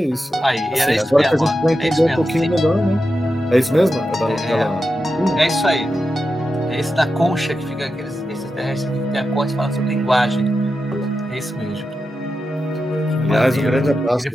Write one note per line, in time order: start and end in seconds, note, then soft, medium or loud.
0.12 3.66 C#2 medium
0.12 3.66 G#2 medium
0.12 0.32 C#3 medium
0.12 3.66 B3 medium
0.12 3.66 E4 medium
0.12 5.45 E5 medium
0.33 1.00 C#3 medium
0.33 0.55 F#5 medium
0.57 0.78 G#5 medium
0.80 1.21 F#5 medium
1.01 1.45 C#3 medium
1.24 1.45 E5 medium
1.46 1.90 C#3 medium
1.46 1.67 G#5 medium
1.68 1.90 G#5 medium
1.91 2.12 C#3 medium
1.91 2.54 F#5 loud
2.13 2.79 C#3 medium
2.57 3.66 E5 medium
2.80 3.24 C#3 medium
3.25 3.75 C#3 medium
3.70 7.24 D#2 medium
3.70 7.24 A#2 medium
3.70 3.91 D#3 medium
3.70 7.24 C#4 medium
3.70 7.24 F#4 medium
3.92 4.58 D#3 medium
3.92 4.13 G#5 medium
4.14 4.36 A#5 medium
4.38 4.79 G#5 medium
4.59 5.03 D#3 medium
4.82 5.03 F#5 medium
5.04 5.48 D#3 medium
5.04 5.25 A#5 medium
5.27 5.48 A#5 medium
5.49 5.70 D#3 medium
5.49 7.26 C#5 medium
5.49 6.12 G#5 loud
5.71 6.37 D#3 medium
6.16 6.79 F#5 medium
6.39 6.82 D#3 medium
6.83 7.33 D#3 medium
7.28 10.83 C#3 medium
7.28 10.83 G#3 medium
7.28 10.83 E4 medium
7.28 10.83 B4 medium
7.28 14.08 D#5 medium
10.86 14.08 D#3 medium
10.86 14.08 C#4 medium
10.86 14.08 F#4 medium
10.86 14.08 A#4 medium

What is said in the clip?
isso. Aí, assim, isso agora mesmo, que a gente vai é entender é um pouquinho sim. melhor, né? É isso mesmo? É, da, é, é isso aí. Ah. É esse da concha, que fica aqueles extraterrestres aqui que tem a concha falando sobre linguagem. É isso mesmo. Que Aliás, maneiro. um grande abraço